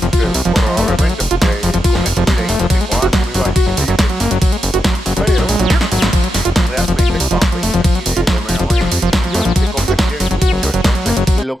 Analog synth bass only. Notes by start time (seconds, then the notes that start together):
0.02 F1
0.24 F1
0.34 C2
0.45 F1
0.77 F1
0.88 F1
1.20 F1
1.31 F1
1.63 F1
1.74 F1
1.95 F1
2.06 F1
2.17 F1
2.49 F1
2.59 F1
2.92 F#1
3.02 F#1
3.34 F#1
3.45 F#1
3.67 F#1
3.77 C#2
3.88 F#1
4.20 F#1
4.31 F#1
4.63 F#1
4.74 F#1
5.06 F#1
5.17 F#1
5.38 A#1
5.49 A#1
5.59 A#1
5.92 G#1
6.02 G#1
6.34 F1
6.45 F1
6.77 F1
6.88 F1
7.09 F1
7.20 C2
7.31 F1
7.63 F1
7.74 F1
8.06 F1
8.17 F1
8.49 F1
8.59 F1
8.81 F1
8.92 F2
9.02 F1
9.34 F2
9.45 A#1
9.77 F#1
9.88 F#1
10.20 F#1
10.31 F#1
10.52 F#1
10.63 C#2
10.74 F#1
11.06 F#1
11.17 F#1